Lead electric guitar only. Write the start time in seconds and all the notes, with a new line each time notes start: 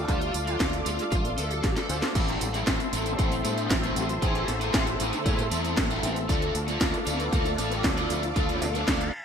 0.09 F4
0.47 F4
0.86 F4
1.12 F4
1.38 A4
1.77 A4
2.15 C4 E4
2.54 C4 E4
2.93 C4 E4
3.19 C4 E4
3.44 B3 D4
3.83 A3 C4
4.22 E4 G#4
4.61 E4 G#4
5.00 E4 G#4
5.25 E4 G#4
5.51 C4 E4
5.90 C4 E4
6.29 F4 A4
6.68 F4 A4
7.07 F4 A4
7.32 F4 A4
7.58 F4 A4
7.97 D4 F4
8.36 D4 F4
8.75 D4 F4